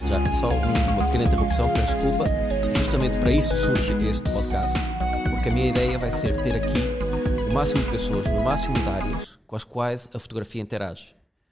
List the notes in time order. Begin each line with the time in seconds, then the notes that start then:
Already playing: C#3
0.00 C#2 F3 G#3 C#4 F4 G#4 G#5, closed hi-hat
0.13 closed hi-hat
0.25 G#6, kick, closed hi-hat
0.50 C#2 F5 G#5, closed hi-hat
0.63 G#3 C#4 F4 G#4 F5, closed hi-hat
0.75 C#2, kick, snare, closed hi-hat
0.88 C#4
1.00 C#2 G#3 C#4 F4 G#4 F#5, open hi-hat
1.13 closed hi-hat
1.25 C#2 F5 G#6, kick, closed hi-hat
1.38 C#6
1.50 C#2 G#5, closed hi-hat
1.63 G#3 C#4 F4 G#4 F5, closed hi-hat
1.75 C#2 G#4, kick, snare, closed hi-hat
1.88 G#3 C#4 F4 G#4
2.00 F#1, closed hi-hat
2.13 closed hi-hat
2.25 G#1 B2 D#3 G#3 B3 D#4 G#4 D#5 G#6, kick, closed hi-hat
2.50 G#1 C#5 G#5, closed hi-hat
2.63 G#3 B3 D#4 G#4 D#5, closed hi-hat
2.75 G#1, kick, snare, closed hi-hat
2.88 B3
3.00 F#1 G#3 B3 D#4 G#4 D#5, closed hi-hat
3.13 closed hi-hat
3.25 G#1 G#6, kick, closed hi-hat
3.38 B5
3.50 G#1 B4 G#5, closed hi-hat
3.63 G#3 B3 D#4 G#4 D#5, closed hi-hat
3.75 G#1 G#4, kick, snare, closed hi-hat
3.88 G#3 B3 D#4 G#4
4.00 A#1, open hi-hat
4.13 closed hi-hat
4.25 B1 D#3 F#3 B3 D#4 F#4 D#5 F#6, kick, closed hi-hat, crash
4.38 B5
4.50 B1 F#5, closed hi-hat
4.63 B3 D#4 F#4 D#5, closed hi-hat
4.75 F#4, kick, snare, closed hi-hat
5.00 B1 F#3 B3 D#4 F#4 F#5, closed hi-hat
5.13 D#3, closed hi-hat
5.25 B1 F#6, kick, closed hi-hat
5.38 B5
5.50 B1 B3 D#4 F#4 F5 F#5, closed hi-hat
5.63 closed hi-hat
5.75 F#1 F#4, kick, snare, closed hi-hat
5.88 B3
6.00 F#1 B3 D#4 F#4 D#5, closed hi-hat
6.13 D#3, closed hi-hat
6.25 G#1 G#3 B3 D#4 G#4 C#5 G#6, kick, closed hi-hat
6.38 B5
6.50 G#1 G#5, closed hi-hat
6.63 B3 D#4 G#4 D#5, closed hi-hat
6.75 G#4 B4, kick, snare, closed hi-hat
7.00 G#1 G#3 B3 D#4 F#4, closed hi-hat
7.13 D#3, closed hi-hat
7.25 G#1 G#6, kick, closed hi-hat
7.38 B5
7.50 G#1 B3 D#4 G#4 B4 G#5, closed hi-hat
7.63 closed hi-hat
7.75 F1 G#4, kick, snare, closed hi-hat
7.88 B3
8.01 F1 B3 D#4 F4, closed hi-hat
8.13 D#3, closed hi-hat
8.25 E1 E3 B3 E4 G#4 E5 G#6, kick, closed hi-hat
8.38 B5
8.50 E1 G#5, closed hi-hat
8.63 B3 E4 G#4 E5, closed hi-hat
8.75 G#4, kick, snare, closed hi-hat
9.00 E1 G#3 B3 E4 G#4 G#5, closed hi-hat
9.13 E3, closed hi-hat